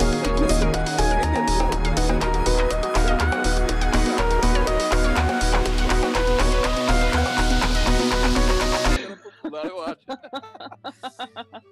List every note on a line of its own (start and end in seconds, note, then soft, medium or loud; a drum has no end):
0.00 0.10 D#1 medium
0.00 2.17 D#3 medium
0.00 2.17 A#3 medium
0.00 2.17 C#4 medium
0.00 8.96 F#4 medium
0.00 0.46 F#4 medium
0.00 2.17 G#4 medium
0.00 8.96 G#4 medium
0.00 0.46 G#4 medium
0.00 0.46 C#5 medium
0.00 0.46 D#5 medium
0.00 2.17 F5 medium
0.00 0.46 F5 loud
0.00 8.96 G#5 medium
0.00 open hi-hat loud
0.00 riser medium
0.00 high conga medium
0.13 0.19 A#3 medium
0.13 open hi-hat medium
0.13 high conga medium
0.25 0.45 D#1 medium
0.25 0.32 A#4 loud
0.25 0.48 C#5 medium
0.25 0.51 C#5 medium
0.25 kick loud
0.25 closed hi-hat medium
0.37 0.44 D#4 medium
0.37 closed hi-hat soft
0.49 0.69 D#1 medium
0.49 0.56 D#4 medium
0.49 0.60 F#4 medium
0.49 0.60 G#4 medium
0.49 0.60 C#5 medium
0.49 0.72 D#5 medium
0.49 0.60 D#5 medium
0.49 0.75 D#5 medium
0.49 0.60 F5 medium
0.49 open hi-hat loud
0.49 high conga medium
0.62 0.69 A#4 medium
0.62 closed hi-hat soft
0.74 0.84 D#1 medium
0.74 0.81 D#4 medium
0.74 0.97 F#5 medium
0.74 0.98 F#5 loud
0.74 kick loud
0.74 closed hi-hat medium
0.86 0.93 D#4 medium
0.86 open hi-hat medium
0.98 1.18 D#1 medium
0.98 1.05 D#4 medium
0.98 1.45 F#4 medium
0.98 1.45 G#4 medium
0.98 1.45 C#5 medium
0.98 1.45 D#5 medium
0.98 1.45 F5 medium
0.98 1.21 G#5 medium
0.98 1.25 G#5 loud
0.98 open hi-hat loud
1.11 1.18 A#4 medium
1.11 closed hi-hat soft
1.23 1.33 D#2 medium
1.23 1.30 D#4 medium
1.23 1.69 A#5 loud
1.23 1.72 A#5 loud
1.23 kick loud
1.23 closed hi-hat medium
1.36 1.42 D#4 medium
1.36 closed hi-hat soft
1.36 cowbell medium
1.36 high conga medium
1.48 1.68 D#1 medium
1.48 1.59 F#4 medium
1.48 1.59 G#4 medium
1.48 1.59 C#5 medium
1.48 1.59 D#5 medium
1.48 1.59 G#5 medium
1.48 kick medium
1.48 open hi-hat loud
1.60 1.67 D#4 medium
1.60 closed hi-hat soft
1.60 cowbell medium
1.72 1.92 D#1 medium
1.72 1.79 D#4 medium
1.72 kick loud
1.72 closed hi-hat medium
1.85 1.92 F5 medium
1.85 closed hi-hat soft
1.97 2.17 D#1 medium
1.97 2.04 D#4 medium
1.97 2.43 D#4 medium
1.97 2.43 F#4 medium
1.97 2.43 B4 medium
1.97 2.43 D#5 medium
1.97 2.43 F#5 loud
1.97 open hi-hat loud
2.09 2.16 D#4 medium
2.09 closed hi-hat soft
2.09 cowbell medium
2.09 high conga medium
2.21 2.41 D#1 medium
2.21 8.96 B3 medium
2.21 8.96 D#4 medium
2.21 2.47 A#4 medium
2.21 2.44 A#4 medium
2.21 2.28 D#5 loud
2.21 kick loud
2.21 clap soft
2.21 closed hi-hat medium
2.34 2.41 F#4 medium
2.34 closed hi-hat soft
2.46 2.66 D#1 medium
2.46 2.57 D#4 medium
2.46 2.57 F#4 medium
2.46 2.53 F#4 medium
2.46 2.72 B4 medium
2.46 2.57 B4 medium
2.46 2.69 B4 medium
2.46 2.57 D#5 medium
2.46 2.57 F#5 medium
2.46 open hi-hat loud
2.58 2.65 D#5 medium
2.58 clap soft
2.58 closed hi-hat soft
2.71 2.81 D#1 medium
2.71 2.78 F#4 medium
2.71 2.97 D#5 loud
2.71 2.94 D#5 loud
2.71 kick loud
2.71 closed hi-hat medium
2.83 2.90 F#4 medium
2.83 closed hi-hat soft
2.95 3.15 D#1 medium
2.95 3.42 D#4 medium
2.95 3.02 F#4 medium
2.95 3.42 F#4 medium
2.95 3.42 B4 medium
2.95 3.42 D#5 medium
2.95 3.19 F5 loud
2.95 3.18 F5 loud
2.95 3.42 F#5 medium
2.95 clap medium
2.95 open hi-hat loud
3.08 3.15 D#5 loud
3.08 closed hi-hat soft
3.20 3.30 D#2 medium
3.20 3.27 F#4 medium
3.20 3.66 F#5 loud
3.20 kick loud
3.20 clap medium
3.20 closed hi-hat medium
3.32 3.39 F#4 medium
3.32 closed hi-hat soft
3.32 cowbell medium
3.32 high woodblock medium
3.44 3.64 D#1 medium
3.44 3.55 D#4 medium
3.44 3.55 F#4 medium
3.44 3.55 B4 medium
3.44 3.55 D#5 medium
3.44 3.55 F#5 medium
3.44 kick medium
3.44 open hi-hat loud
3.57 3.64 F#4 medium
3.57 closed hi-hat soft
3.69 3.89 D#1 medium
3.69 3.76 F#4 medium
3.69 kick loud
3.69 closed hi-hat medium
3.81 3.88 F#5 loud
3.81 closed hi-hat soft
3.93 4.04 D#1 medium
3.93 4.40 D#4 medium
3.93 4.01 F#4 medium
3.93 4.40 F#4 medium
3.93 4.40 B4 medium
3.93 4.40 D#5 medium
3.93 4.40 F#5 loud
3.93 clap medium
3.93 open hi-hat loud
3.93 high conga medium
4.06 4.13 F#4 medium
4.06 open hi-hat medium
4.06 high conga medium
4.18 4.38 D#1 loud
4.18 4.41 A#4 medium
4.18 4.44 A#4 medium
4.18 4.25 C#5 loud
4.18 kick loud
4.18 clap medium
4.18 closed hi-hat medium
4.31 4.37 F#4 medium
4.31 closed hi-hat soft
4.43 4.63 D#1 medium
4.43 4.54 D#4 medium
4.43 4.50 F#4 medium
4.43 4.54 F#4 medium
4.43 4.54 B4 medium
4.43 4.67 B4 medium
4.43 4.66 B4 medium
4.43 4.54 D#5 medium
4.43 4.54 F#5 medium
4.43 open hi-hat loud
4.43 high conga medium
4.55 4.62 C#5 medium
4.55 closed hi-hat soft
4.67 4.77 D#1 medium
4.67 4.74 F#4 medium
4.67 4.93 D#5 loud
4.67 4.90 D#5 loud
4.67 kick loud
4.67 closed hi-hat medium
4.80 4.87 F#4 medium
4.80 open hi-hat medium
4.92 5.12 D#1 medium
4.92 5.38 D#4 medium
4.92 5.38 F#4 medium
4.92 4.99 F#4 medium
4.92 5.38 B4 medium
4.92 5.38 D#5 medium
4.92 5.18 F5 loud
4.92 5.15 F5 loud
4.92 5.38 F#5 medium
4.92 clap medium
4.92 open hi-hat loud
5.04 5.11 C#5 medium
5.04 closed hi-hat soft
5.16 5.27 D#2 medium
5.16 5.24 F#4 medium
5.16 5.66 F#5 loud
5.16 5.62 F#5 loud
5.16 kick loud
5.16 clap medium
5.16 closed hi-hat medium
5.29 5.36 F#4 medium
5.29 closed hi-hat soft
5.29 cowbell medium
5.29 high conga medium
5.41 5.61 D#1 medium
5.41 5.52 D#4 medium
5.41 5.52 F#4 medium
5.41 5.52 B4 medium
5.41 5.52 D#5 medium
5.41 5.52 F#5 medium
5.41 kick medium
5.41 open hi-hat loud
5.54 5.60 F#4 medium
5.54 clap medium
5.54 closed hi-hat soft
5.54 cowbell medium
5.54 high woodblock medium
5.66 5.86 D#1 medium
5.66 5.73 F#4 medium
5.66 kick loud
5.66 closed hi-hat loud
5.78 5.85 F#5 medium
5.78 closed hi-hat soft
5.90 6.00 D#1 medium
5.90 6.37 D#4 loud
5.90 5.97 F#4 medium
5.90 6.37 F#4 medium
5.90 6.37 B4 medium
5.90 6.37 D#5 medium
5.90 6.37 F#5 loud
5.90 clap medium
5.90 open hi-hat loud
6.03 6.10 F#4 medium
6.03 closed hi-hat soft
6.03 cowbell medium
6.03 high conga medium
6.15 6.35 D#1 loud
6.15 6.22 B4 loud
6.15 6.38 B4 medium
6.15 6.41 B4 medium
6.15 kick loud
6.15 clap medium
6.15 closed hi-hat medium
6.27 6.34 B3 medium
6.27 closed hi-hat soft
6.39 6.59 D#1 medium
6.39 6.46 B3 medium
6.39 6.51 D#4 medium
6.39 6.51 F#4 medium
6.39 6.51 B4 medium
6.39 6.62 C#5 medium
6.39 6.66 C#5 medium
6.39 6.51 D#5 medium
6.39 6.51 F#5 medium
6.39 clap medium
6.39 open hi-hat loud
6.52 6.59 B4 medium
6.52 closed hi-hat soft
6.64 6.74 D#1 medium
6.64 6.71 B3 medium
6.64 6.87 D#5 medium
6.64 6.88 D#5 loud
6.64 kick loud
6.64 clap medium
6.64 closed hi-hat loud
6.76 6.83 B3 medium
6.76 closed hi-hat soft
6.88 7.08 D#1 medium
6.88 6.96 B3 medium
6.88 7.35 D#4 medium
6.88 7.35 F#4 medium
6.88 7.35 B4 medium
6.88 7.35 D#5 medium
6.88 7.11 F5 loud
6.88 7.15 F5 loud
6.88 7.35 F#5 medium
6.88 clap medium
6.88 open hi-hat loud
7.01 7.08 B4 medium
7.01 closed hi-hat soft
7.13 7.23 D#2 medium
7.13 7.20 B3 medium
7.13 7.59 F#5 loud
7.13 7.63 F#5 loud
7.13 kick loud
7.13 clap medium
7.13 closed hi-hat loud
7.26 7.33 B3 medium
7.26 closed hi-hat soft
7.26 cowbell medium
7.26 high woodblock medium
7.38 7.58 D#1 medium
7.38 7.49 D#4 medium
7.38 7.49 F#4 medium
7.38 7.49 B4 medium
7.38 7.49 D#5 medium
7.38 7.49 F#5 loud
7.38 kick medium
7.38 clap medium
7.38 open hi-hat loud
7.50 7.57 B3 medium
7.50 closed hi-hat soft
7.62 7.82 D#1 medium
7.62 7.69 B3 medium
7.62 kick loud
7.62 clap medium
7.62 closed hi-hat loud
7.75 7.82 D#5 medium
7.75 closed hi-hat soft
7.87 7.97 D#1 loud
7.87 7.94 B3 medium
7.87 8.33 D#4 loud
7.87 8.33 F#4 medium
7.87 8.33 B4 medium
7.87 8.33 D#5 medium
7.87 8.33 F#5 loud
7.87 clap medium
7.87 open hi-hat loud
7.87 high conga loud
7.99 8.06 B3 medium
7.99 open hi-hat medium
7.99 high conga medium
8.12 8.31 D#1 loud
8.12 8.19 F#4 loud
8.12 8.34 B4 medium
8.12 kick loud
8.12 clap medium
8.12 closed hi-hat medium
8.24 8.31 B3 medium
8.24 clap medium
8.24 closed hi-hat soft
8.36 8.56 D#1 medium
8.36 8.43 B3 medium
8.36 8.47 D#4 medium
8.36 8.47 F#4 medium
8.36 8.47 B4 medium
8.36 8.62 C#5 medium
8.36 8.59 C#5 medium
8.36 8.47 D#5 medium
8.36 8.47 F#5 medium
8.36 clap medium
8.36 open hi-hat loud
8.36 high conga medium
8.49 8.55 F#4 medium
8.49 clap medium
8.49 closed hi-hat soft
8.61 8.71 D#1 medium
8.61 8.68 B3 medium
8.61 8.85 D#5 loud
8.61 8.84 D#5 loud
8.61 kick loud
8.61 clap loud
8.61 closed hi-hat loud
8.73 8.80 B3 medium
8.73 clap medium
8.73 open hi-hat medium
8.85 8.96 D#1 medium
8.85 8.92 B3 medium
8.85 8.96 D#4 medium
8.85 8.96 F#4 medium
8.85 8.96 B4 medium
8.85 8.96 D#5 medium
8.85 8.96 F5 loud
8.85 8.96 F#5 medium
8.85 clap loud
8.85 open hi-hat loud